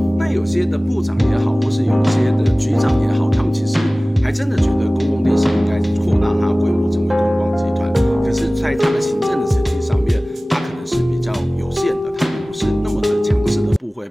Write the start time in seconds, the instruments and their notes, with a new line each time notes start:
Already playing: tine electric piano F2 G#3 C4 D#4 G4
1.17 tine electric piano G#2 A#3 C4, kick, closed hi-hat
1.22 tine electric piano D#4 G4
1.62 closed hi-hat
1.86 tine electric piano G#2 A#3 C4
1.91 tine electric piano D#4 G4
2.04 snare, clap, closed hi-hat
2.46 kick, closed hi-hat
2.71 tine electric piano G#2 A#3 C4
2.76 tine electric piano D#4 G4
2.88 kick, closed hi-hat
3.32 kick, closed hi-hat
3.74 snare, clap, closed hi-hat
4.16 kick, closed hi-hat
4.56 tine electric piano F2 G#3 C4, kick, closed hi-hat
4.61 tine electric piano D#4 G4
5.00 closed hi-hat
5.24 tine electric piano F2 G#3 C4
5.29 tine electric piano D#4 G#4
5.43 snare, clap, closed hi-hat
5.84 closed hi-hat
6.08 tine electric piano F2 G#3 C4
6.12 tine electric piano D#4 G4, kick
6.21 tine electric piano G#4
6.68 tine electric piano F4
7.10 tine electric piano C5 G#5
7.53 tine electric piano F5
7.95 upright bass G#1, tine electric piano A#3 C4 G4 A#4, kick, closed hi-hat, shaker
8.38 closed hi-hat, shaker
8.79 tine electric piano G#4, snare, closed hi-hat, shaker
8.84 clap
9.22 tine electric piano G4, closed hi-hat, shaker
9.50 kick, shaker
9.65 upright bass D#2, closed hi-hat, shaker
9.92 kick
10.09 kick, closed hi-hat, shaker
10.35 shaker
10.50 snare, clap, closed hi-hat, shaker
10.92 upright bass E1, tine electric piano F4, closed hi-hat, shaker
11.34 upright bass F1, closed hi-hat, shaker
11.76 tine electric piano G4, closed hi-hat, shaker
12.19 snare, clap, closed hi-hat, shaker
12.60 upright bass G1, tine electric piano G#3 D#4 G4, closed hi-hat, shaker
12.88 shaker
13.03 tine electric piano G#4, closed hi-hat, shaker
13.31 kick
13.46 upright bass G#1, tine electric piano F4, closed hi-hat, shaker
13.72 kick, shaker